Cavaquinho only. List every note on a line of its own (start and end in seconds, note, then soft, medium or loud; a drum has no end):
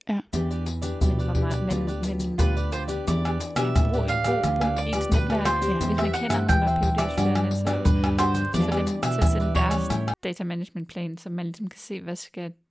0.33 0.49 E4 soft
0.33 0.49 G4 soft
0.33 0.49 B4 soft
0.33 0.49 D5 soft
0.50 0.65 G4 soft
0.50 0.65 B4 soft
0.50 0.66 D5 medium
0.66 muted cavaquinho stroke soft
0.82 1.00 G4 soft
0.82 0.99 B4 soft
0.82 0.99 D5 medium
1.01 1.17 E4 soft
1.01 1.17 G4 soft
1.01 1.18 B4 soft
1.01 1.17 D5 soft
1.19 1.50 G4 soft
1.19 1.49 B4 medium
1.19 1.49 D5 medium
1.50 1.68 G4 medium
1.50 1.68 B4 medium
1.50 1.67 D5 medium
1.69 1.85 F4 soft
1.69 1.86 G4 soft
1.69 1.86 B4 soft
1.69 1.86 D5 soft
1.87 2.02 G4 soft
1.87 2.03 B4 soft
1.87 2.03 D5 medium
2.03 muted cavaquinho stroke soft
2.38 2.54 F4 medium
2.38 2.54 G4 medium
2.38 2.55 B4 medium
2.38 2.55 D5 medium
2.56 2.72 G4 soft
2.56 2.72 B4 medium
2.56 2.72 D5 medium
2.72 2.88 F4 medium
2.72 2.89 G4 soft
2.72 2.88 B4 soft
2.72 2.87 D5 soft
2.88 3.06 G4 medium
2.88 3.05 B4 medium
2.88 3.05 D5 medium
3.08 3.23 E4 soft
3.08 3.24 G4 soft
3.08 3.24 B4 soft
3.08 3.24 D5 soft
3.25 3.40 G4 medium
3.25 3.40 B4 medium
3.25 3.40 D5 medium
3.41 muted cavaquinho stroke soft
3.57 3.74 G4 soft
3.57 3.74 B4 medium
3.57 3.73 D5 medium
3.76 3.91 E4 soft
3.76 3.92 G4 soft
3.76 3.92 B4 soft
3.76 3.92 D5 soft
3.94 4.26 G4 medium
3.94 4.25 B4 medium
3.94 4.24 D5 medium
4.25 4.43 G4 medium
4.25 4.42 B4 medium
4.25 4.42 D5 medium
4.44 4.60 F4 soft
4.44 4.60 G4 soft
4.44 4.61 B4 soft
4.44 4.61 D5 soft
4.62 4.77 G4 soft
4.62 4.77 B4 soft
4.62 4.77 D5 medium
4.78 muted cavaquinho stroke soft
4.94 5.28 G4 soft
4.94 5.28 B4 soft
4.94 5.27 D5 medium
5.30 5.44 G4 medium
5.30 5.45 B4 medium
5.30 5.46 D5 medium
5.45 5.61 F4 medium
5.45 5.62 G4 medium
5.45 5.61 B4 medium
5.45 5.60 D5 medium
5.61 5.79 G4 soft
5.61 5.78 B4 soft
5.61 5.78 D5 soft
5.80 5.96 G4 soft
5.80 5.97 B4 soft
5.80 5.96 C5 soft
5.80 5.97 E5 medium
5.98 6.13 B4 medium
5.98 6.13 C5 medium
5.98 6.14 E5 medium
6.14 muted cavaquinho stroke soft
6.29 6.47 B4 soft
6.29 6.47 C5 soft
6.29 6.46 E5 medium
6.48 6.64 G4 soft
6.48 6.65 B4 soft
6.48 6.65 C5 soft
6.48 6.65 E5 soft
6.66 6.98 B4 medium
6.66 6.98 C5 soft
6.66 6.97 E5 medium
6.98 7.15 B4 medium
6.98 7.16 C5 medium
6.98 7.15 E5 medium
7.17 7.33 F#4 soft
7.17 7.33 G4 soft
7.17 7.33 B4 soft
7.17 7.34 D5 soft
7.35 7.50 G4 soft
7.35 7.50 B4 medium
7.35 7.50 D5 medium
7.51 muted cavaquinho stroke soft
7.67 8.01 G4 soft
7.67 8.01 B4 medium
7.67 8.00 D5 medium
8.03 8.18 G4 medium
8.03 8.19 B4 medium
8.03 8.18 D5 medium
8.18 8.35 F#4 medium
8.18 8.35 G4 medium
8.18 8.34 B4 medium
8.18 8.33 D5 medium
8.34 8.52 G4 soft
8.34 8.52 B4 soft
8.34 8.51 D5 soft
8.53 8.69 E4 soft
8.53 8.70 G4 soft
8.53 8.70 B4 soft
8.53 8.70 D5 medium
8.72 8.86 G4 medium
8.72 8.87 B4 medium
8.72 8.87 D5 medium
8.87 muted cavaquinho stroke soft
9.02 9.20 G4 soft
9.02 9.20 B4 medium
9.02 9.19 D5 medium
9.22 9.38 E4 soft
9.22 9.38 G4 soft
9.22 9.38 B4 soft
9.22 9.39 D5 soft
9.40 9.71 G4 soft
9.40 9.71 B4 medium
9.40 9.69 D5 medium
9.71 9.88 G4 medium
9.71 9.88 B4 medium
9.71 9.87 D5 medium
9.90 10.05 E4 soft
9.90 10.06 A4 soft
9.90 10.06 C#5 soft
9.90 10.06 G5 soft
10.07 10.14 A4 soft
10.07 10.14 C#5 soft
10.07 10.14 G5 medium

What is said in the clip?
Ja. Men, hvor meget, men, men ja, brug, brug, brug ens netværk. Ja. Hvis man kender nogen, der er PhD-studerende, så Ja. få dem til at sende deres data management plan, så man ligesom kan se, hvad skal